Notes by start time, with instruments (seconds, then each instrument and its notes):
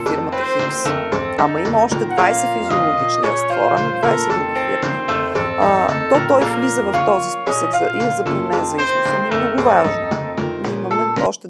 Already playing: cuban tres A4
0.05 bass clarinet F2, steel-string acoustic guitar C3 D#3 A3 C4 F4, cowbell, high conga, maracas
0.32 cuban tres C4, trumpet C5, high conga, maracas
0.59 cowbell, high conga, maracas
0.85 bass clarinet F2, cuban tres A3, trumpet A#4, cowbell, high conga, maracas
1.12 bass clarinet F2, cuban tres C4, trumpet A4, muted steel-string acoustic guitar stroke, cowbell, high bongo, high conga, low conga, maracas
1.38 cuban tres D#4, high bongo, high conga, maracas
1.52 bass clarinet F2
1.64 bass clarinet F2, steel-string acoustic guitar D#3 A3 C4 F4, cowbell, low bongo, high conga, maracas
1.91 bass clarinet A2, steel-string acoustic guitar D#3 A3 C4 F4, cuban tres A#4, cowbell, low bongo, high conga, maracas
2.10 trumpet F#5
2.17 bass clarinet A#2, steel-string acoustic guitar F3 A#3 C#4 F4, cuban tres A#3, trumpet F5, cowbell, high conga, maracas
2.44 high conga, maracas
2.58 bass clarinet F2
2.70 cuban tres F4, trumpet D#5, cowbell, high conga, maracas
2.97 bass clarinet A#2, high conga, maracas
3.23 bass clarinet A#2, cuban tres C#4, trumpet C#5, muted steel-string acoustic guitar stroke, cowbell, high conga, maracas
3.50 cuban tres F4, trumpet C5, high conga, maracas
3.63 bass clarinet A#2
3.76 steel-string acoustic guitar F3 A#3 C#4 F4, cowbell, high conga, maracas
4.02 bass clarinet A#2, steel-string acoustic guitar A#3 C#4 F4, cuban tres A4, trumpet A#4, cowbell, high conga, maracas
4.28 bass clarinet F2, steel-string acoustic guitar C3 D#3 A3 C4 F4, trumpet A4, cowbell, high conga, maracas
4.55 cuban tres C4, high conga, maracas
4.69 bass clarinet C3
4.82 trumpet C5, cowbell, high conga, maracas
5.08 bass clarinet F2, cuban tres A3, cowbell, high conga, maracas
5.34 bass clarinet F2, cuban tres C4, trumpet A4, muted steel-string acoustic guitar stroke, cowbell, high conga, low conga, maracas
5.62 cuban tres D#4, high conga, low conga, maracas
5.74 bass clarinet F2
5.87 steel-string acoustic guitar D#3 A3 C4 F4, trumpet A4, cowbell, high conga, maracas
6.14 bass clarinet A2, steel-string acoustic guitar D#3 A3 C4 F4, cuban tres A#4, cowbell, high conga, maracas
6.40 bass clarinet A#2, steel-string acoustic guitar F3 A#3 C#4 F4, cuban tres A#3, trumpet A#4, cowbell, high conga, maracas
6.67 high conga, maracas
6.80 bass clarinet F2
6.94 cuban tres F4, trumpet C#5, cowbell, high conga, maracas
7.20 high conga, maracas
7.46 bass clarinet A#2, cuban tres C#4, trumpet D#5, muted steel-string acoustic guitar stroke, cowbell, high conga, maracas
7.73 cuban tres F4, trumpet F5, high conga, maracas
7.86 bass clarinet A#2
7.99 steel-string acoustic guitar F3 A#3 C#4 F4, cowbell, high conga, maracas
8.26 bass clarinet F#2, steel-string acoustic guitar A#3 C#4 F4, cuban tres A4, cowbell, high conga, maracas
8.52 bass clarinet F2, steel-string acoustic guitar C3 D#3 A3 C4 F4, cowbell, high conga, maracas
8.78 cuban tres C4, trumpet C5, high conga, maracas
8.92 bass clarinet C3
9.05 cowbell, high conga, maracas
9.30 bass clarinet F2, cuban tres A3, trumpet A#4, cowbell, high conga, maracas
9.58 bass clarinet F2, cuban tres C4, trumpet A4, muted steel-string acoustic guitar stroke, cowbell, high conga, low conga, maracas
9.84 cuban tres D#4, high bongo, high conga, low conga, maracas
9.97 bass clarinet F2
10.11 steel-string acoustic guitar D#3 A3 C4 F4, cowbell, low bongo, high conga, maracas
10.37 bass clarinet F2, steel-string acoustic guitar D#3 A3 C4 F4, cuban tres A#4, cowbell, low bongo, high conga, maracas
10.63 bass clarinet A#2, steel-string acoustic guitar F3 A#3 C#4 F4, high bongo, high conga, maracas
10.90 steel-string acoustic guitar A#3 C#4 F4, cuban tres A4, high conga, maracas
11.03 bass clarinet A#2
11.16 steel-string acoustic guitar F3 A#3 C#4 F4, cuban tres A#4, high bongo, high conga, maracas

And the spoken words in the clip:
фирмата Хикс, ама има още 20 физиологични разтвора на 20 други фирми, а, то той влиза в този списък за, и е забранен за износ. Ами много важно. Ние имаме още